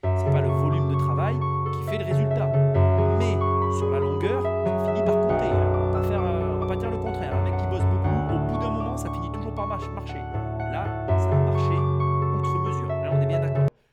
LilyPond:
<<
  \new Staff \with { instrumentName = "Harp" } { \time 6/8 \key fis \minor \tempo 4. = 44 << { r8. d'''8 r4. r16 | r8. cis'''8 r4. r16 | r8. e'''8 r4. r16 | r8. d'''8 r4. r16 |
r8. d'''8 r4. r16 | } \\ { e''16 a'16 cis'''8 cis'''16 a'16 cis'''16 a'16 e''16 a'16 e''16 a'16 | e''16 gis'16 b''8 b''16 gis'16 b''16 gis'16 e''16 gis'16 e''16 gis'16 | fis''16 a'16 d'''8 d'''16 a'16 d'''16 a'16 fis''16 a'16 fis''16 a'16 | fis''16 a'16 cis'''8 cis'''16 a'16 cis'''16 a'16 fis''16 a'16 fis''16 a'16 |
e''16 a'16 cis'''8 cis'''16 a'16 cis'''16 a'16 e''16 a'16 e''16 a'16 | } >> }
  \new Staff \with { instrumentName = "Harp" } { \clef bass \time 6/8 \key fis \minor fis,16 cis2 cis8 cis16 | fis,16 fis2 fis8 fis16 | b,,16 fis,2 fis,8 fis,16 | d,16 a,2 a,8 a,16 |
fis,16 cis2 cis8 cis16 | }
>>